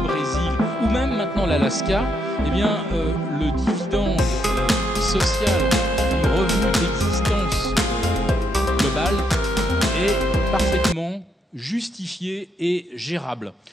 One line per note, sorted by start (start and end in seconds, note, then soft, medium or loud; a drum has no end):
0.00 4.15 C4 medium
0.08 4.15 E3 medium
0.08 0.17 E3 medium
0.08 4.14 G3 medium
0.08 4.15 C4 medium
0.08 4.15 E4 medium
0.08 4.14 G4 medium
0.08 4.15 G4 medium
0.08 0.32 G4 loud
0.08 4.15 C5 medium
0.34 0.45 C2 medium
0.34 0.46 G3 medium
0.34 0.62 G4 loud
0.47 0.57 C2 medium
0.47 0.55 C4 medium
0.59 0.68 E3 medium
0.59 1.11 E4 medium
0.59 snare loud
0.85 0.96 C2 medium
0.85 0.97 G3 medium
0.98 1.09 C2 medium
0.98 1.06 C4 medium
1.11 1.19 E3 medium
1.11 3.63 E4 medium
1.36 1.47 G1 medium
1.36 1.49 G3 medium
1.36 snare medium
1.49 1.60 E2 medium
1.49 1.58 C4 medium
1.62 1.71 E3 medium
1.62 snare loud
1.88 1.98 G1 medium
1.88 2.00 G3 medium
2.00 2.11 G1 medium
2.00 2.09 C4 medium
2.13 2.22 E3 medium
2.39 2.50 C2 medium
2.39 2.51 G3 medium
2.39 snare medium
2.52 2.63 C2 medium
2.52 2.60 C4 medium
2.64 2.73 E3 medium
2.64 snare loud
2.90 3.01 G1 medium
2.90 3.02 G3 medium
3.03 3.14 A#1 medium
3.03 3.12 C4 medium
3.16 3.24 E3 medium
3.42 3.52 A#1 medium
3.42 3.50 E3 medium
3.54 3.65 C2 medium
3.54 3.63 C4 medium
3.67 3.80 G4 loud
3.67 snare loud
3.80 3.85 C5 medium
3.93 4.04 G1 medium
3.93 4.01 C4 loud
4.06 4.16 G1 medium
4.06 4.11 E4 loud
4.18 4.27 F3 medium
4.18 8.25 F3 medium
4.18 8.25 G#3 medium
4.18 4.54 C4 medium
4.18 8.25 C4 medium
4.18 4.54 F4 medium
4.18 4.54 G#4 medium
4.18 8.25 G#4 medium
4.18 4.54 C5 medium
4.18 kick loud
4.18 closed hi-hat medium
4.18 crash loud
4.31 closed hi-hat soft
4.44 4.55 F1 loud
4.44 4.56 G#3 medium
4.44 5.22 G#4 loud
4.44 open hi-hat loud
4.57 4.68 F1 medium
4.57 5.70 C4 medium
4.57 4.66 C4 medium
4.57 5.70 F4 medium
4.57 5.70 G#4 medium
4.57 5.70 C5 medium
4.57 closed hi-hat medium
4.70 4.78 F3 medium
4.70 kick loud
4.70 snare loud
4.70 clap medium
4.70 closed hi-hat medium
4.83 closed hi-hat soft
4.95 5.06 F1 medium
4.95 5.08 G#3 medium
4.95 open hi-hat loud
5.08 5.19 F1 medium
5.08 5.17 C4 medium
5.08 closed hi-hat medium
5.21 5.30 F3 medium
5.21 6.25 C5 loud
5.21 kick loud
5.21 clap medium
5.21 closed hi-hat medium
5.34 open hi-hat medium
5.47 5.57 F2 medium
5.47 5.59 G#3 medium
5.47 snare medium
5.47 open hi-hat loud
5.59 5.70 G#1 medium
5.59 5.68 C4 medium
5.59 closed hi-hat medium
5.72 5.81 F3 medium
5.72 5.95 C4 medium
5.72 5.95 F4 medium
5.72 5.95 G#4 medium
5.72 5.95 F5 loud
5.72 kick loud
5.72 snare loud
5.72 clap loud
5.72 closed hi-hat medium
5.85 closed hi-hat soft
5.98 6.09 C2 medium
5.98 6.10 G#3 medium
5.98 6.21 C4 medium
5.98 6.21 F4 medium
5.98 6.21 G#4 medium
5.98 6.21 F5 loud
5.98 open hi-hat loud
6.11 6.22 C2 medium
6.11 6.19 C4 medium
6.11 closed hi-hat medium
6.24 6.32 F3 medium
6.24 6.59 C4 medium
6.24 6.59 F4 medium
6.24 6.59 G#4 medium
6.24 7.00 A#4 loud
6.24 6.59 C5 loud
6.24 kick loud
6.24 closed hi-hat medium
6.37 closed hi-hat soft
6.49 6.60 F1 medium
6.49 6.61 G#3 medium
6.49 snare medium
6.49 open hi-hat loud
6.62 6.73 F1 medium
6.62 7.75 C4 medium
6.62 6.71 C4 medium
6.62 7.75 F4 medium
6.62 7.75 G#4 medium
6.62 7.75 C5 medium
6.62 closed hi-hat medium
6.75 6.84 F3 medium
6.75 kick loud
6.75 snare loud
6.75 clap medium
6.75 closed hi-hat medium
6.88 closed hi-hat soft
7.00 7.11 F2 medium
7.00 7.13 G#3 medium
7.00 7.99 G#4 medium
7.00 open hi-hat loud
7.13 7.24 C2 medium
7.13 7.22 C4 medium
7.13 closed hi-hat medium
7.26 7.35 F3 medium
7.26 kick loud
7.26 clap medium
7.26 closed hi-hat medium
7.39 closed hi-hat soft
7.52 7.63 F1 loud
7.52 7.64 G#3 medium
7.52 kick medium
7.52 open hi-hat loud
7.65 7.75 F1 medium
7.65 7.73 C4 medium
7.65 closed hi-hat medium
7.78 7.86 F3 medium
7.78 8.00 C4 medium
7.78 8.00 F4 medium
7.78 8.00 G#4 medium
7.78 8.00 F5 loud
7.78 kick loud
7.78 snare loud
7.78 clap loud
7.78 closed hi-hat medium
7.90 closed hi-hat soft
8.03 8.14 F2 medium
8.03 8.15 G#3 medium
8.03 8.26 C4 medium
8.03 8.26 F4 medium
8.03 8.26 G#4 medium
8.03 8.26 F5 loud
8.03 open hi-hat loud
8.16 8.27 F1 medium
8.16 8.24 C4 medium
8.16 closed hi-hat medium
8.29 10.92 E3 medium
8.29 8.37 E3 medium
8.29 10.92 G3 medium
8.29 8.64 C4 medium
8.29 10.92 C4 medium
8.29 8.64 E4 medium
8.29 8.64 G4 medium
8.29 10.92 G4 medium
8.29 8.64 C5 loud
8.29 kick loud
8.29 closed hi-hat medium
8.42 closed hi-hat soft
8.54 8.65 C2 loud
8.54 8.67 G3 medium
8.54 9.33 G4 loud
8.54 open hi-hat loud
8.67 8.78 C2 medium
8.67 8.76 C4 medium
8.67 9.80 C4 medium
8.67 9.80 E4 medium
8.67 9.80 G4 medium
8.67 9.80 C5 medium
8.67 closed hi-hat medium
8.80 8.89 E3 medium
8.80 kick loud
8.80 snare loud
8.80 clap medium
8.80 closed hi-hat medium
8.93 closed hi-hat soft
9.06 9.16 C2 medium
9.06 9.18 G3 medium
9.06 open hi-hat loud
9.18 9.29 C2 medium
9.18 9.27 C4 medium
9.18 closed hi-hat medium
9.31 9.40 E3 medium
9.31 9.84 A#4 loud
9.31 kick loud
9.31 clap medium
9.31 closed hi-hat medium
9.44 open hi-hat medium
9.57 9.68 G1 loud
9.57 9.69 G3 medium
9.57 snare medium
9.57 open hi-hat loud
9.69 9.80 E2 medium
9.69 9.78 C4 medium
9.69 closed hi-hat medium
9.82 9.91 E3 medium
9.82 10.05 C4 medium
9.82 10.05 E4 medium
9.82 10.05 G4 medium
9.82 10.33 C5 loud
9.82 10.05 E5 loud
9.82 kick loud
9.82 snare loud
9.82 clap medium
9.82 closed hi-hat medium
9.95 closed hi-hat soft
10.08 10.19 G1 loud
10.08 10.20 G3 medium
10.08 10.31 C4 medium
10.08 10.31 E4 medium
10.08 10.31 G4 medium
10.08 10.31 E5 loud
10.08 open hi-hat loud
10.21 10.32 G1 medium
10.21 10.29 C4 medium
10.21 closed hi-hat medium
10.34 10.42 E3 medium
10.34 10.69 C4 medium
10.34 10.69 E4 medium
10.34 10.69 G4 medium
10.34 10.69 C5 loud
10.34 10.92 C5 loud
10.34 kick loud
10.34 closed hi-hat medium
10.47 closed hi-hat soft
10.59 10.70 C2 loud
10.59 10.72 G3 medium
10.59 snare medium
10.59 open hi-hat loud
10.72 10.83 C2 medium
10.72 10.81 C4 medium
10.72 10.92 C4 medium
10.72 10.92 E4 medium
10.72 10.92 G4 medium
10.72 10.92 C5 medium
10.72 closed hi-hat medium
10.85 10.92 E3 medium
10.85 kick loud
10.85 snare loud
10.85 clap medium
10.85 closed hi-hat medium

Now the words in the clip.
Brésil, ou même maintenant l'Alaska, eh bien, euh, le dividende social, ce fameux revenu d'existence globale, est parfaitement justifié et gérable.